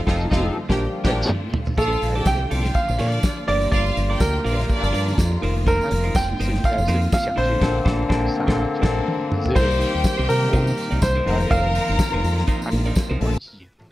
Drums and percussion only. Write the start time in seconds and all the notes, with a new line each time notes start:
0.07 kick, snare
0.32 kick, snare
0.70 kick, snare
1.05 kick, snare, crash
1.29 mid tom
1.54 floor tom
1.67 floor tom
1.78 kick, closed hi-hat, tambourine
1.92 tambourine
2.02 open hi-hat, tambourine
2.25 kick, snare, closed hi-hat, tambourine
2.51 open hi-hat, tambourine
2.65 snare, tambourine
2.75 kick, closed hi-hat, tambourine
2.89 tambourine
2.99 open hi-hat, tambourine
3.12 tambourine
3.23 kick, snare, closed hi-hat, tambourine
3.48 open hi-hat
3.61 tambourine
3.72 kick, closed hi-hat, tambourine
3.86 tambourine
3.97 open hi-hat, tambourine
4.20 kick, snare, closed hi-hat, tambourine
4.46 open hi-hat, tambourine
4.59 snare, tambourine
4.69 kick, closed hi-hat, tambourine
4.84 tambourine
4.93 open hi-hat, tambourine
5.08 tambourine
5.18 kick, snare, closed hi-hat, tambourine
5.43 open hi-hat
5.67 kick, closed hi-hat, tambourine
5.81 tambourine
5.91 open hi-hat, tambourine
6.15 kick, snare, closed hi-hat, tambourine
6.40 open hi-hat, tambourine
6.55 snare
6.64 kick, closed hi-hat, tambourine
6.78 tambourine
6.88 open hi-hat, tambourine
7.02 tambourine
7.12 kick, snare, closed hi-hat, tambourine
7.37 open hi-hat
7.62 kick, snare, crash
7.86 kick, snare
8.10 kick, snare
8.48 kick, snare
8.83 kick, snare, crash
9.08 high tom
9.32 mid tom
9.46 floor tom
9.56 kick, crash, tambourine
9.71 tambourine
9.80 open hi-hat, tambourine
10.04 kick, snare, closed hi-hat, tambourine
10.30 open hi-hat, tambourine
10.44 snare
10.53 kick, closed hi-hat, tambourine
10.67 tambourine
10.77 open hi-hat, tambourine
10.91 tambourine
11.02 kick, snare, closed hi-hat, tambourine
11.27 open hi-hat
11.40 tambourine
11.51 kick, closed hi-hat, tambourine
11.75 open hi-hat, tambourine
11.99 kick, snare, closed hi-hat, tambourine
12.24 open hi-hat, tambourine
12.38 snare
12.47 kick, closed hi-hat, tambourine
12.62 tambourine
12.71 open hi-hat, tambourine
12.85 tambourine
12.96 kick, snare, closed hi-hat, tambourine
13.21 open hi-hat
13.34 tambourine